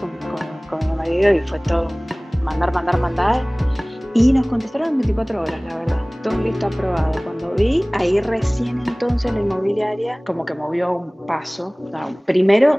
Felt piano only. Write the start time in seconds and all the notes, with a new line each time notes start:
2.94 B4
3.18 A4
3.79 F#4
4.03 G#4
4.21 A4
6.31 F#4
6.55 G#4
7.15 A4
7.81 G#4
7.98 F#4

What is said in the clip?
con, con, con mi marido y fue todo mandar, mandar, mandar. Y nos contestaron en 24 horas, la verdad. Todo listo, aprobado. Cuando vi, ahí recién entonces la inmobiliaria como que movió un paso. primero,